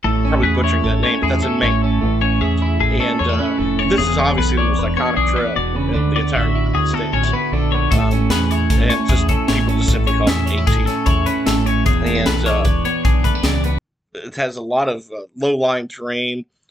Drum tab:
HH |----------|----------|----------|----------|
SD |----------|----------|----------|----------|
BD |----------|----------|----------|----------|

HH |xxxxxxxxxx|xxxxxxxxxx|xxxxxxxxxx|
SD |--o-oo--o-|--o--o--o-|--oo----o-|
BD |o---o-oo--|o---o-o---|o---o-oo--|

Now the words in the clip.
probably butchering that name, but that's in Maine, and uh, this is obviously the most iconic trail in the entire United States. Um, and just people just simply call it the AT. And uh, it has a lot of uh, low lying terrain,